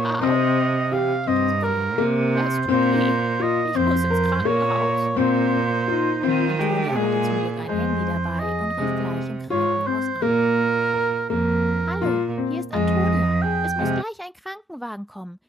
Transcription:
0.00 0.10 A#2 medium
0.00 0.21 C#5 medium
0.21 1.11 C3 medium
0.21 0.59 C4 medium
0.21 0.94 D#5 medium
0.92 1.11 G4 medium
0.92 1.29 F5 medium
1.27 2.00 G2 medium
1.27 1.46 C4 medium
1.27 1.65 D#5 medium
1.62 1.81 A#4 medium
1.62 2.07 A#4 medium
1.98 2.58 C3 medium
1.98 2.36 A#3 medium
2.35 2.67 C5 medium
2.68 3.59 A#2 medium
2.68 3.06 C4 medium
2.68 3.43 C5 loud
3.40 3.59 F4 medium
3.40 3.77 D#5 medium
3.75 4.46 F2 medium
3.75 3.94 C4 medium
3.75 4.48 C5 medium
4.10 4.29 A#4 medium
4.45 5.05 A#2 medium
4.45 4.83 A#3 medium
4.45 5.17 C#5 loud
5.15 6.07 A#2 medium
5.15 5.55 C4 medium
5.15 6.93 C5 medium
5.87 6.24 D#4 medium
5.87 6.07 F4 medium
6.23 6.97 D#3 medium
6.23 6.43 C4 medium
6.23 6.61 F4 medium
6.59 6.79 G#3 medium
6.59 6.96 G4 medium
6.95 7.58 A#2 medium
6.95 7.35 G#3 medium
6.95 7.69 G#4 medium
7.68 8.62 F2 medium
7.68 8.08 G#3 medium
7.68 8.41 C5 medium
8.39 8.62 G#4 medium
8.39 9.13 D#5 medium
8.78 9.39 C3 medium
8.78 9.17 G#3 medium
9.50 9.81 G#2 medium
9.50 9.70 F4 medium
9.50 9.88 C#5 medium
9.87 10.06 C4 medium
9.87 10.24 C5 medium
10.22 11.13 A#2 medium
10.22 10.60 A#3 medium
10.22 11.29 A#4 loud
10.94 11.13 A#4 medium
11.29 11.90 F2 medium
11.29 11.68 A#3 medium
11.29 12.32 A#4 medium
12.01 12.31 A#2 medium
12.01 12.20 F4 medium
12.38 12.56 C4 medium
12.72 13.62 F2 medium
12.72 13.11 G#3 medium
12.72 13.44 D#5 medium
13.42 13.62 G#4 medium
13.42 14.04 G5 loud
13.78 14.04 C3 medium
13.78 14.04 G#3 medium

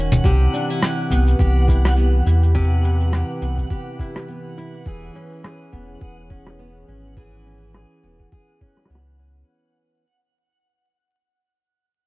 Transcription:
0.00 0.20 D#1 medium
0.00 0.24 D#3 medium
0.00 0.31 A#3 medium
0.00 0.25 C#4 medium
0.00 0.31 C#4 soft
0.00 0.24 F#4 medium
0.00 0.25 A#4 medium
0.00 9.49 F#5 medium
0.12 closed hi-hat soft
0.12 low conga medium
0.12 shaker soft
0.24 0.48 C2 medium
0.24 2.53 C3 medium
0.24 9.48 E3 medium
0.24 0.81 G4 medium
0.24 kick loud
0.24 shaker soft
0.53 0.70 D4 medium
0.53 shaker medium
0.60 4.86 G4 medium
0.70 1.67 E4 soft
0.70 shaker soft
0.82 1.39 G4 medium
0.82 cross-stick medium
0.82 shaker soft
1.02 9.48 B4 medium
1.11 1.34 C2 medium
1.11 1.97 B3 medium
1.11 kick medium
1.11 shaker medium
1.28 shaker soft
1.39 2.22 C2 medium
1.39 2.54 G4 medium
1.39 kick loud
1.39 shaker soft
1.68 2.26 E4 medium
1.68 kick medium
1.68 shaker medium
1.85 cross-stick medium
1.85 shaker soft
1.87 shaker soft
1.92 shaker soft
1.94 shaker soft
1.96 3.41 B3 medium
1.96 shaker soft
1.98 shaker soft
2.26 3.23 E2 medium
2.26 2.83 E4 medium
2.26 shaker medium
2.43 shaker soft
2.55 4.86 C3 medium
2.55 3.11 G4 medium
2.55 kick loud
2.64 shaker soft
2.83 3.99 E4 medium
2.83 shaker medium
3.01 shaker soft
3.12 3.69 G4 medium
3.12 cross-stick medium
3.12 shaker soft
3.42 3.65 C2 medium
3.42 4.28 B3 soft
3.42 shaker medium
3.58 kick soft
3.58 shaker soft
3.70 4.86 G4 medium
3.70 kick loud
3.70 shaker soft
3.99 4.57 E4 medium
3.99 kick medium
3.99 shaker medium
4.16 cross-stick medium
4.16 shaker soft
4.28 5.18 B3 medium
4.28 shaker soft
4.57 5.15 E4 medium
4.57 shaker medium
4.74 shaker soft
4.86 5.09 E1 medium
4.86 7.17 E3 medium
4.86 5.44 G#4 medium
4.86 kick loud
4.86 shaker soft
4.92 9.48 C#4 medium
5.12 6.30 C#4 medium
5.12 9.48 G#4 medium
5.12 shaker medium
5.32 shaker soft
5.44 6.01 G#4 medium
5.44 cross-stick medium
5.44 shaker soft
5.72 5.96 E1 medium
5.72 6.59 B3 medium
5.72 kick soft
5.72 shaker medium
6.01 6.84 E1 medium
6.01 7.17 G#4 medium
6.01 kick loud
6.01 shaker soft
6.30 6.88 C#4 medium
6.30 kick medium
6.30 shaker medium
6.47 cross-stick medium
6.47 shaker soft
6.59 8.03 B3 medium
6.59 shaker soft
6.88 7.85 G#1 medium
6.88 7.45 C#4 medium
6.88 shaker medium
7.05 shaker soft
7.17 10.04 E3 medium
7.17 7.74 G#4 medium
7.17 kick loud
7.17 shaker soft
7.46 8.61 C#4 medium
7.46 shaker medium
7.62 shaker soft
7.74 8.32 G#4 medium
7.74 cross-stick medium
7.74 shaker soft
8.03 8.27 E1 medium
8.03 8.90 B3 soft
8.03 shaker medium
8.20 kick soft
8.20 shaker soft
8.23 shaker soft
8.28 kick medium
8.28 shaker soft
8.32 10.04 G#4 medium
8.32 shaker soft
8.61 9.19 C#4 medium
8.61 kick medium
8.61 shaker medium
8.77 cross-stick soft
8.85 cross-stick soft
8.90 9.43 C#2 medium
8.90 10.04 B3 medium
8.95 cross-stick soft
9.19 10.04 C#4 soft

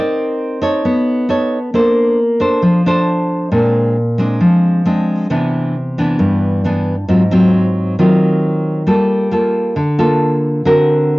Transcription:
0.00 0.82 C4 medium
0.00 0.58 D#4 medium
0.00 0.58 A#4 medium
0.00 0.58 D5 medium
0.62 1.25 D#4 medium
0.62 1.25 A4 medium
0.62 1.26 C#5 medium
0.85 1.72 B3 medium
1.29 1.58 D#4 medium
1.29 1.58 A4 medium
1.29 1.58 C#5 medium
1.74 2.61 A#3 medium
1.74 2.18 D4 medium
1.74 2.18 A4 medium
1.74 2.19 C5 medium
2.40 2.81 D4 medium
2.40 2.81 A4 medium
2.40 2.82 C5 medium
2.62 3.49 F3 medium
2.86 3.49 D4 medium
2.86 3.49 A4 medium
2.86 3.49 C5 medium
3.52 4.39 A#2 medium
3.52 3.96 G#3 medium
3.52 3.96 C4 medium
3.52 3.96 D4 medium
4.18 4.82 G#3 medium
4.18 4.82 C4 medium
4.18 4.82 D4 medium
4.41 5.28 F3 medium
4.86 5.27 G#3 medium
4.86 5.27 C4 soft
4.86 5.27 D4 medium
5.30 6.17 C3 medium
5.30 5.75 E3 medium
5.30 5.74 B3 medium
5.30 5.75 D4 medium
5.98 6.61 E3 medium
5.98 6.61 B3 medium
5.98 6.61 D4 medium
6.19 7.06 G2 medium
6.64 6.94 E3 medium
6.64 6.95 B3 medium
6.64 6.95 D4 medium
7.08 7.96 G#2 medium
7.08 7.22 F#3 medium
7.08 7.22 C4 medium
7.08 7.22 F4 medium
7.31 7.94 F#3 medium
7.31 7.95 C4 medium
7.31 7.95 F4 medium
7.99 8.85 D#3 medium
7.99 8.84 F#3 soft
7.99 8.84 C4 soft
7.99 8.84 F4 medium
8.87 9.74 G3 medium
8.87 9.28 A#3 medium
8.87 9.29 F4 medium
8.87 9.28 A4 medium
9.31 9.76 A#3 medium
9.31 9.76 F4 medium
9.31 9.77 A4 medium
9.76 10.63 D3 medium
9.99 10.62 A#3 medium
9.99 10.62 F4 medium
9.99 10.62 A4 medium
10.65 11.19 D3 medium
10.65 11.19 C4 medium
10.65 11.19 F#4 medium
10.65 11.19 A#4 medium

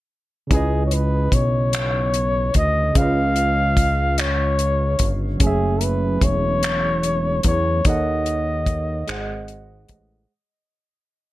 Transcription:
0.47 2.90 C#3 medium
0.47 2.91 C#4 soft
0.47 kick loud
0.47 closed hi-hat medium
0.51 1.29 C#2 loud
0.51 2.92 E4 soft
0.51 0.83 G#4 medium
0.51 2.93 B4 soft
0.56 2.95 D#5 medium
0.86 0.95 C#5 medium
0.91 1.35 B4 medium
0.91 closed hi-hat soft
1.32 2.51 B1 medium
1.32 2.56 C#5 medium
1.32 kick medium
1.32 closed hi-hat medium
1.73 finger snap medium
1.73 closed hi-hat medium
2.14 closed hi-hat soft
2.54 2.92 D2 medium
2.54 2.99 D#5 medium
2.54 kick medium
2.54 closed hi-hat medium
2.93 4.96 C#2 loud
2.93 5.35 C#3 medium
2.93 5.36 C#4 soft
2.93 kick loud
2.93 closed hi-hat medium
2.97 5.37 F4 soft
2.97 5.39 B4 soft
2.97 4.21 F5 loud
3.02 5.40 D#5 medium
3.36 closed hi-hat soft
3.77 kick medium
3.77 closed hi-hat medium
4.18 5.10 C#5 medium
4.18 finger snap medium
4.18 closed hi-hat medium
4.59 closed hi-hat medium
4.99 5.37 G1 medium
4.99 kick medium
4.99 closed hi-hat medium
5.37 6.18 F#1 medium
5.37 7.80 F#3 medium
5.37 7.81 C#4 medium
5.37 kick loud
5.37 closed hi-hat medium
5.42 7.83 A3 soft
5.42 5.84 G#4 medium
5.42 7.82 G#4 soft
5.47 7.85 E5 medium
5.81 6.25 B4 medium
5.81 closed hi-hat soft
6.21 7.41 E1 medium
6.21 7.45 C#5 medium
6.21 kick medium
6.21 closed hi-hat medium
6.63 finger snap medium
6.63 closed hi-hat medium
7.03 closed hi-hat medium
7.43 7.82 E2 medium
7.43 7.88 C#5 medium
7.43 kick medium
7.43 closed hi-hat medium
7.85 9.04 D#2 loud
7.85 9.08 D#3 medium
7.85 9.08 D#4 soft
7.85 9.09 A4 medium
7.85 9.09 C#5 soft
7.85 9.90 D#5 medium
7.85 kick loud
7.85 closed hi-hat medium
7.89 9.10 F#5 medium
8.26 closed hi-hat soft
8.66 kick medium
8.66 closed hi-hat medium
9.07 9.86 G#1 loud
9.07 10.30 G#3 medium
9.07 10.31 G#4 medium
9.07 10.31 C5 medium
9.07 10.32 D#5 medium
9.07 finger snap medium
9.07 closed hi-hat medium
9.12 10.32 F#5 medium
9.48 closed hi-hat medium
9.89 10.27 A1 medium
9.89 kick medium
9.89 closed hi-hat medium

